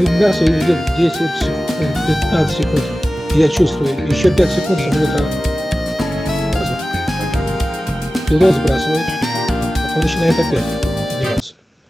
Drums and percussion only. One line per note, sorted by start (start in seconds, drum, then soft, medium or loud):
0.06 kick loud
0.06 closed hi-hat medium
0.06 muted conga soft
0.33 closed hi-hat medium
0.33 muted conga soft
0.33 high conga medium
0.47 kick loud
0.47 high conga medium
0.60 snare loud
0.60 closed hi-hat medium
0.60 muted conga soft
0.87 kick medium
0.87 closed hi-hat medium
0.87 muted conga soft
0.87 low conga medium
1.02 low conga medium
1.14 closed hi-hat medium
1.14 muted conga soft
1.14 high conga medium
1.40 kick medium
1.40 closed hi-hat medium
1.40 muted conga soft
1.40 high conga medium
1.68 snare loud
1.68 closed hi-hat medium
1.68 high conga medium
1.82 snare soft
1.82 high conga medium
1.95 snare soft
1.95 open hi-hat medium
1.95 muted conga soft
1.95 low conga medium
2.09 snare soft
2.22 kick loud
2.22 closed hi-hat medium
2.48 closed hi-hat medium
2.48 muted conga soft
2.48 high conga medium
2.63 kick medium
2.63 high conga medium
2.76 snare loud
2.76 closed hi-hat medium
3.03 kick medium
3.03 closed hi-hat medium
3.03 muted conga soft
3.03 low conga medium
3.17 low conga medium
3.30 kick medium
3.30 closed hi-hat medium
3.30 muted conga soft
3.30 high conga medium
3.56 kick loud
3.56 closed hi-hat medium
3.56 high conga medium
3.71 snare soft
3.84 snare medium
3.84 high conga medium
3.98 high conga medium
4.10 mid tom medium
4.10 muted conga soft
4.10 low conga medium
4.24 floor tom medium
4.38 kick loud
4.38 crash medium
4.51 closed hi-hat medium
4.64 closed hi-hat medium
4.64 high conga medium
4.78 closed hi-hat medium
4.78 high conga medium
4.92 snare loud
5.05 closed hi-hat medium
5.18 kick medium
5.18 closed hi-hat medium
5.31 closed hi-hat medium
5.31 low conga medium
5.44 kick medium
5.44 closed hi-hat medium
5.44 muted conga soft
5.44 high conga medium
5.58 closed hi-hat soft
5.71 kick loud
5.71 closed hi-hat medium
5.71 muted conga soft
5.71 high conga medium
5.86 snare soft
5.86 closed hi-hat medium
5.99 snare loud
5.99 high conga medium
6.12 closed hi-hat soft
6.12 high conga medium
6.26 open hi-hat medium
6.26 muted conga soft
6.26 low conga medium
6.39 snare soft
6.39 closed hi-hat soft
6.53 kick loud
6.53 closed hi-hat medium
6.53 muted conga soft
6.66 closed hi-hat medium
6.79 closed hi-hat medium
6.79 high conga medium
6.93 closed hi-hat medium
6.93 high conga medium
7.07 snare loud
7.07 muted conga soft
7.21 closed hi-hat medium
7.34 kick loud
7.34 closed hi-hat medium
7.34 muted conga soft
7.47 closed hi-hat medium
7.47 low conga medium
7.60 kick medium
7.60 closed hi-hat medium
7.60 high conga medium
7.74 closed hi-hat soft
7.87 closed hi-hat medium
7.87 muted conga soft
7.87 high conga medium
8.02 snare soft
8.02 closed hi-hat medium
8.14 snare loud
8.14 high conga medium
8.27 kick medium
8.27 closed hi-hat medium
8.27 high conga medium
8.41 open hi-hat medium
8.41 low conga medium
8.54 closed hi-hat soft
8.67 kick loud
8.67 closed hi-hat medium
8.81 closed hi-hat soft
8.95 closed hi-hat medium
8.95 high conga medium
9.07 closed hi-hat medium
9.07 high conga medium
9.21 snare loud
9.21 muted conga soft
9.35 closed hi-hat medium
9.48 kick medium
9.48 closed hi-hat medium
9.48 muted conga soft
9.61 closed hi-hat medium
9.61 low conga medium
9.75 kick medium
9.75 closed hi-hat medium
9.75 muted conga soft
9.75 high conga medium
9.89 closed hi-hat medium
10.01 kick loud
10.01 closed hi-hat medium
10.01 muted conga soft
10.01 high conga medium
10.16 snare soft
10.16 closed hi-hat soft
10.28 snare loud
10.28 muted conga soft
10.28 high conga medium
10.42 snare soft
10.42 closed hi-hat medium
10.42 high conga medium
10.56 snare soft
10.56 open hi-hat medium
10.56 muted conga soft
10.56 low conga medium
10.69 snare soft
10.69 closed hi-hat soft
10.83 kick loud
10.83 closed hi-hat medium
10.97 closed hi-hat medium
11.10 closed hi-hat medium
11.10 muted conga soft
11.10 high conga medium
11.23 closed hi-hat medium
11.23 high conga medium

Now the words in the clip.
вибрация идет 10 секунд, 15 секунд. Я чувствую, еще 5 секунд самолет развал. Пилот сбрасывает, потом начинает опять подниматься.